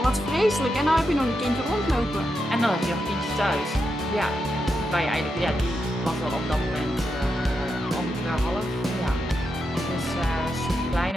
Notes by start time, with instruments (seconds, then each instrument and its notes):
Already playing: overdriven electric guitar D3 G3 B3 D4 G4
0.03 picked electric bass G1, overdriven electric guitar G2, lead electric guitar B4, kick, closed hi-hat
0.26 picked electric bass G1, overdriven electric guitar G3, lead electric guitar B4, closed hi-hat
0.50 picked electric bass G1, overdriven electric guitar B3 D4, closed hi-hat
0.74 picked electric bass G1, overdriven electric guitar G3, closed hi-hat
0.97 picked electric bass G1, overdriven electric guitar D3 B3, lead electric guitar E5, kick, snare, closed hi-hat, tambourine
1.20 picked electric bass G1, overdriven electric guitar B3 D4, lead electric guitar D5, closed hi-hat
1.43 picked electric bass G1, overdriven electric guitar D4 G4, lead electric guitar E5, closed hi-hat
1.66 picked electric bass C2, overdriven electric guitar G3 B3, closed hi-hat
1.90 picked electric bass D2, overdriven electric guitar D3, lead electric guitar D5, kick, closed hi-hat
2.13 picked electric bass D2, overdriven electric guitar F#3, closed hi-hat
2.35 picked electric bass A2, overdriven electric guitar A3 D4, closed hi-hat
2.40 lead electric guitar C5
2.59 overdriven electric guitar F#3, lead electric guitar B4, closed hi-hat
2.82 picked electric bass D2, overdriven electric guitar D3 A3, snare, closed hi-hat, tambourine
3.06 picked electric bass D2, overdriven electric guitar A3 D4, closed hi-hat
3.29 picked electric bass D2, overdriven electric guitar D4 F#4, closed hi-hat
3.51 overdriven electric guitar F#3 A3, lead electric guitar B4, closed hi-hat
3.75 picked electric bass D2, overdriven electric guitar D3, lead electric guitar A4, kick, closed hi-hat
3.98 picked electric bass D2, overdriven electric guitar F#3, snare, closed hi-hat
4.22 picked electric bass D2, overdriven electric guitar A3 D4, closed hi-hat
4.45 picked electric bass D2, overdriven electric guitar F#3, closed hi-hat
4.68 picked electric bass D2, overdriven electric guitar D3 A3, kick, snare, closed hi-hat, tambourine
4.90 picked electric bass D2, overdriven electric guitar A3 D4, closed hi-hat
5.14 picked electric bass D2, overdriven electric guitar D4 F#4, closed hi-hat
5.37 picked electric bass A#1, overdriven electric guitar F#3 A3, high tom
5.48 floor tom
5.59 picked electric bass B1, overdriven electric guitar B2 F#3, kick, crash
5.83 picked electric bass B1, closed hi-hat
6.06 picked electric bass B1, overdriven electric guitar B2 G#3, snare, closed hi-hat, tambourine
6.28 picked electric bass B1, overdriven electric guitar B2 G#3, lead electric guitar E5, closed hi-hat
6.52 picked electric bass B1, overdriven electric guitar B2 F#3, lead electric guitar A5, kick, closed hi-hat
6.75 picked electric bass B1, lead electric guitar E5, closed hi-hat
6.97 picked electric bass B1, overdriven electric guitar B2 F#3, lead electric guitar F#5, kick, snare, closed hi-hat, tambourine
7.22 picked electric bass B1, overdriven electric guitar B2 F#3, kick, closed hi-hat
7.45 picked electric bass B1, overdriven electric guitar B2 F#3, kick, closed hi-hat
7.68 picked electric bass B1, closed hi-hat
7.91 picked electric bass B1, overdriven electric guitar B2 G#3, snare, closed hi-hat, tambourine
8.15 picked electric bass B1, overdriven electric guitar B2 G#3, closed hi-hat
8.38 picked electric bass B1, overdriven electric guitar B2 F#3, kick, closed hi-hat
8.61 picked electric bass B1, closed hi-hat
8.84 picked electric bass B1, overdriven electric guitar B2 F#3, snare, closed hi-hat, tambourine
9.07 picked electric bass D#2, overdriven electric guitar B2 F#3, kick, closed hi-hat
9.30 picked electric bass E1, overdriven electric guitar E2 B2, lead electric guitar A5, kick, closed hi-hat
9.46 lead electric guitar G5
9.54 picked electric bass E1, closed hi-hat
9.61 lead electric guitar E5
9.76 picked electric bass E1, overdriven electric guitar E2 C#3, lead electric guitar D5, snare, closed hi-hat, tambourine
9.91 lead electric guitar E5
10.01 picked electric bass E1, overdriven electric guitar E2 C#3, closed hi-hat
10.07 lead electric guitar D5
10.23 picked electric bass E1, overdriven electric guitar E2 B2, lead electric guitar B4, kick, closed hi-hat
10.38 lead electric guitar B4
10.47 picked electric bass E1, closed hi-hat
10.70 picked electric bass E1, overdriven electric guitar E2 B2, kick, snare, closed hi-hat, tambourine
10.93 picked electric bass E1, overdriven electric guitar E2 B2, kick, closed hi-hat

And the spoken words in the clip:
wat vreselijk. En dan heb je nog een kindje rondlopen. En dan had je nog een kindje thuis. Ja, waar je eigenlijk, ja, die was dan op dat moment uh, anderhalf. Ja. Dus uh, eh, super klein